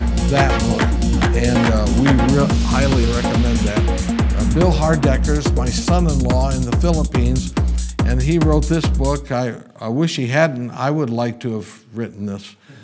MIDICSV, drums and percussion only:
0, 0, Header, 1, 2, 480
1, 0, Start_track
1, 0, Key_signature, -5, "minor"
1, 0, Tempo, 422535
1, 916, Time_signature, 4, 2, 24, 8
1, 11323, End_track
2, 0, Start_track
2, 0, Title_t, "Drums"
2, 83, Note_on_c, 9, 42, 54
2, 197, Note_off_c, 9, 42, 0
2, 197, Note_on_c, 9, 46, 105
2, 197, Note_on_c, 9, 51, 84
2, 311, Note_off_c, 9, 46, 0
2, 311, Note_off_c, 9, 51, 0
2, 322, Note_on_c, 9, 42, 54
2, 435, Note_off_c, 9, 42, 0
2, 436, Note_on_c, 9, 39, 127
2, 436, Note_on_c, 9, 42, 94
2, 437, Note_on_c, 9, 36, 110
2, 550, Note_off_c, 9, 39, 0
2, 550, Note_off_c, 9, 42, 0
2, 551, Note_off_c, 9, 36, 0
2, 562, Note_on_c, 9, 42, 53
2, 676, Note_off_c, 9, 42, 0
2, 677, Note_on_c, 9, 46, 107
2, 677, Note_on_c, 9, 51, 90
2, 790, Note_off_c, 9, 46, 0
2, 790, Note_off_c, 9, 51, 0
2, 802, Note_on_c, 9, 42, 53
2, 916, Note_off_c, 9, 42, 0
2, 917, Note_on_c, 9, 36, 126
2, 917, Note_on_c, 9, 39, 127
2, 917, Note_on_c, 9, 42, 96
2, 1030, Note_off_c, 9, 39, 0
2, 1030, Note_off_c, 9, 42, 0
2, 1031, Note_off_c, 9, 36, 0
2, 1043, Note_on_c, 9, 42, 57
2, 1043, Note_on_c, 9, 47, 89
2, 1156, Note_off_c, 9, 42, 0
2, 1156, Note_off_c, 9, 47, 0
2, 1158, Note_on_c, 9, 46, 103
2, 1158, Note_on_c, 9, 51, 80
2, 1272, Note_off_c, 9, 46, 0
2, 1272, Note_off_c, 9, 51, 0
2, 1284, Note_on_c, 9, 42, 55
2, 1284, Note_on_c, 9, 47, 85
2, 1397, Note_on_c, 9, 36, 118
2, 1398, Note_off_c, 9, 42, 0
2, 1398, Note_off_c, 9, 47, 0
2, 1398, Note_on_c, 9, 39, 127
2, 1398, Note_on_c, 9, 42, 90
2, 1511, Note_off_c, 9, 36, 0
2, 1511, Note_off_c, 9, 39, 0
2, 1511, Note_off_c, 9, 42, 0
2, 1523, Note_on_c, 9, 42, 56
2, 1637, Note_off_c, 9, 42, 0
2, 1638, Note_on_c, 9, 46, 100
2, 1638, Note_on_c, 9, 51, 84
2, 1752, Note_off_c, 9, 46, 0
2, 1752, Note_off_c, 9, 51, 0
2, 1764, Note_on_c, 9, 42, 57
2, 1764, Note_on_c, 9, 47, 92
2, 1877, Note_on_c, 9, 36, 124
2, 1878, Note_off_c, 9, 42, 0
2, 1878, Note_off_c, 9, 47, 0
2, 1879, Note_on_c, 9, 39, 124
2, 1879, Note_on_c, 9, 42, 94
2, 1991, Note_off_c, 9, 36, 0
2, 1992, Note_off_c, 9, 39, 0
2, 1992, Note_off_c, 9, 42, 0
2, 2004, Note_on_c, 9, 42, 55
2, 2117, Note_off_c, 9, 42, 0
2, 2118, Note_on_c, 9, 46, 103
2, 2118, Note_on_c, 9, 48, 65
2, 2118, Note_on_c, 9, 51, 82
2, 2232, Note_off_c, 9, 46, 0
2, 2232, Note_off_c, 9, 48, 0
2, 2232, Note_off_c, 9, 51, 0
2, 2242, Note_on_c, 9, 42, 56
2, 2242, Note_on_c, 9, 48, 63
2, 2356, Note_off_c, 9, 42, 0
2, 2356, Note_off_c, 9, 48, 0
2, 2357, Note_on_c, 9, 36, 110
2, 2357, Note_on_c, 9, 39, 127
2, 2357, Note_on_c, 9, 42, 96
2, 2357, Note_on_c, 9, 47, 80
2, 2471, Note_off_c, 9, 36, 0
2, 2471, Note_off_c, 9, 39, 0
2, 2471, Note_off_c, 9, 42, 0
2, 2471, Note_off_c, 9, 47, 0
2, 2482, Note_on_c, 9, 42, 53
2, 2482, Note_on_c, 9, 47, 72
2, 2596, Note_off_c, 9, 42, 0
2, 2596, Note_off_c, 9, 47, 0
2, 2598, Note_on_c, 9, 45, 102
2, 2598, Note_on_c, 9, 46, 109
2, 2598, Note_on_c, 9, 51, 87
2, 2711, Note_off_c, 9, 45, 0
2, 2711, Note_off_c, 9, 46, 0
2, 2711, Note_off_c, 9, 51, 0
2, 2723, Note_on_c, 9, 42, 55
2, 2723, Note_on_c, 9, 45, 89
2, 2836, Note_off_c, 9, 42, 0
2, 2836, Note_off_c, 9, 45, 0
2, 2837, Note_on_c, 9, 42, 94
2, 2838, Note_on_c, 9, 36, 123
2, 2951, Note_off_c, 9, 36, 0
2, 2951, Note_off_c, 9, 42, 0
2, 2962, Note_on_c, 9, 42, 57
2, 3076, Note_off_c, 9, 42, 0
2, 3076, Note_on_c, 9, 46, 106
2, 3190, Note_off_c, 9, 46, 0
2, 3202, Note_on_c, 9, 42, 57
2, 3316, Note_off_c, 9, 42, 0
2, 3316, Note_on_c, 9, 42, 92
2, 3318, Note_on_c, 9, 36, 115
2, 3430, Note_off_c, 9, 42, 0
2, 3431, Note_off_c, 9, 36, 0
2, 3442, Note_on_c, 9, 42, 54
2, 3556, Note_off_c, 9, 42, 0
2, 3557, Note_on_c, 9, 46, 104
2, 3670, Note_off_c, 9, 46, 0
2, 3682, Note_on_c, 9, 42, 56
2, 3796, Note_off_c, 9, 42, 0
2, 3796, Note_on_c, 9, 42, 90
2, 3798, Note_on_c, 9, 36, 123
2, 3910, Note_off_c, 9, 42, 0
2, 3911, Note_off_c, 9, 36, 0
2, 3922, Note_on_c, 9, 42, 53
2, 4035, Note_off_c, 9, 42, 0
2, 4037, Note_on_c, 9, 46, 104
2, 4150, Note_off_c, 9, 46, 0
2, 4163, Note_on_c, 9, 42, 57
2, 4277, Note_off_c, 9, 42, 0
2, 4278, Note_on_c, 9, 36, 117
2, 4278, Note_on_c, 9, 42, 97
2, 4391, Note_off_c, 9, 36, 0
2, 4391, Note_off_c, 9, 42, 0
2, 4404, Note_on_c, 9, 42, 54
2, 4517, Note_off_c, 9, 42, 0
2, 4518, Note_on_c, 9, 46, 106
2, 4631, Note_off_c, 9, 46, 0
2, 4644, Note_on_c, 9, 42, 56
2, 4757, Note_off_c, 9, 42, 0
2, 4757, Note_on_c, 9, 42, 93
2, 4758, Note_on_c, 9, 36, 127
2, 4871, Note_off_c, 9, 36, 0
2, 4871, Note_off_c, 9, 42, 0
2, 4882, Note_on_c, 9, 42, 58
2, 4996, Note_off_c, 9, 42, 0
2, 4996, Note_on_c, 9, 46, 105
2, 5110, Note_off_c, 9, 46, 0
2, 5122, Note_on_c, 9, 42, 55
2, 5235, Note_off_c, 9, 42, 0
2, 5237, Note_on_c, 9, 36, 126
2, 5237, Note_on_c, 9, 42, 94
2, 5350, Note_off_c, 9, 42, 0
2, 5351, Note_off_c, 9, 36, 0
2, 5362, Note_on_c, 9, 42, 56
2, 5476, Note_off_c, 9, 42, 0
2, 5476, Note_on_c, 9, 46, 103
2, 5589, Note_off_c, 9, 46, 0
2, 5602, Note_on_c, 9, 42, 55
2, 5716, Note_off_c, 9, 42, 0
2, 5716, Note_on_c, 9, 42, 94
2, 5717, Note_on_c, 9, 36, 123
2, 5830, Note_off_c, 9, 42, 0
2, 5831, Note_off_c, 9, 36, 0
2, 5842, Note_on_c, 9, 42, 54
2, 5955, Note_off_c, 9, 42, 0
2, 5956, Note_on_c, 9, 46, 111
2, 6070, Note_off_c, 9, 46, 0
2, 6081, Note_on_c, 9, 42, 55
2, 6195, Note_off_c, 9, 42, 0
2, 6196, Note_on_c, 9, 42, 95
2, 6197, Note_on_c, 9, 36, 115
2, 6310, Note_off_c, 9, 36, 0
2, 6310, Note_off_c, 9, 42, 0
2, 6322, Note_on_c, 9, 42, 53
2, 6435, Note_off_c, 9, 42, 0
2, 6436, Note_on_c, 9, 46, 111
2, 6549, Note_off_c, 9, 46, 0
2, 6561, Note_on_c, 9, 42, 56
2, 6675, Note_off_c, 9, 42, 0
2, 6676, Note_on_c, 9, 42, 94
2, 6677, Note_on_c, 9, 36, 127
2, 6790, Note_off_c, 9, 42, 0
2, 6791, Note_off_c, 9, 36, 0
2, 6801, Note_on_c, 9, 42, 54
2, 6915, Note_off_c, 9, 42, 0
2, 6916, Note_on_c, 9, 46, 107
2, 7030, Note_off_c, 9, 46, 0
2, 7042, Note_on_c, 9, 42, 53
2, 7156, Note_off_c, 9, 42, 0
2, 7157, Note_on_c, 9, 36, 126
2, 7157, Note_on_c, 9, 42, 90
2, 7271, Note_off_c, 9, 36, 0
2, 7271, Note_off_c, 9, 42, 0
2, 7283, Note_on_c, 9, 42, 54
2, 7396, Note_off_c, 9, 42, 0
2, 7397, Note_on_c, 9, 46, 110
2, 7511, Note_off_c, 9, 46, 0
2, 7524, Note_on_c, 9, 42, 54
2, 7637, Note_off_c, 9, 42, 0
2, 7637, Note_on_c, 9, 36, 125
2, 7637, Note_on_c, 9, 42, 91
2, 7751, Note_off_c, 9, 36, 0
2, 7751, Note_off_c, 9, 42, 0
2, 7763, Note_on_c, 9, 42, 53
2, 7876, Note_off_c, 9, 42, 0
2, 7877, Note_on_c, 9, 46, 107
2, 7991, Note_off_c, 9, 46, 0
2, 8003, Note_on_c, 9, 42, 53
2, 8117, Note_off_c, 9, 42, 0
2, 8117, Note_on_c, 9, 42, 91
2, 8118, Note_on_c, 9, 36, 120
2, 8231, Note_off_c, 9, 36, 0
2, 8231, Note_off_c, 9, 42, 0
2, 8243, Note_on_c, 9, 42, 52
2, 8357, Note_off_c, 9, 42, 0
2, 8358, Note_on_c, 9, 46, 113
2, 8471, Note_off_c, 9, 46, 0
2, 8483, Note_on_c, 9, 42, 55
2, 8597, Note_off_c, 9, 42, 0
2, 8597, Note_on_c, 9, 42, 86
2, 8598, Note_on_c, 9, 36, 122
2, 8711, Note_off_c, 9, 36, 0
2, 8711, Note_off_c, 9, 42, 0
2, 8723, Note_on_c, 9, 42, 53
2, 8836, Note_off_c, 9, 42, 0
2, 8838, Note_on_c, 9, 46, 107
2, 8952, Note_off_c, 9, 46, 0
2, 8964, Note_on_c, 9, 42, 51
2, 9078, Note_off_c, 9, 42, 0
2, 9078, Note_on_c, 9, 36, 120
2, 9079, Note_on_c, 9, 42, 85
2, 9191, Note_off_c, 9, 36, 0
2, 9192, Note_off_c, 9, 42, 0
2, 9204, Note_on_c, 9, 42, 51
2, 9318, Note_off_c, 9, 42, 0
2, 9318, Note_on_c, 9, 46, 105
2, 9431, Note_off_c, 9, 46, 0
2, 9443, Note_on_c, 9, 42, 51
2, 9556, Note_off_c, 9, 42, 0
2, 9557, Note_on_c, 9, 42, 86
2, 9558, Note_on_c, 9, 36, 121
2, 9671, Note_off_c, 9, 36, 0
2, 9671, Note_off_c, 9, 42, 0
2, 9683, Note_on_c, 9, 42, 51
2, 9797, Note_off_c, 9, 42, 0
2, 9797, Note_on_c, 9, 46, 106
2, 9910, Note_off_c, 9, 46, 0
2, 9922, Note_on_c, 9, 42, 52
2, 10036, Note_off_c, 9, 42, 0
2, 10037, Note_on_c, 9, 42, 86
2, 10038, Note_on_c, 9, 36, 114
2, 10150, Note_off_c, 9, 42, 0
2, 10152, Note_off_c, 9, 36, 0
2, 10161, Note_on_c, 9, 42, 49
2, 10274, Note_off_c, 9, 42, 0
2, 10275, Note_on_c, 9, 46, 110
2, 10389, Note_off_c, 9, 46, 0
2, 10401, Note_on_c, 9, 42, 49
2, 10515, Note_off_c, 9, 42, 0
2, 11323, End_track
0, 0, End_of_file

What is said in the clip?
that book, and uh, we re- highly recommend that. Uh, Bill Hardecker's my son in law in the Philippines, and he wrote this book. I, I wish he hadn't, I would like to have written this.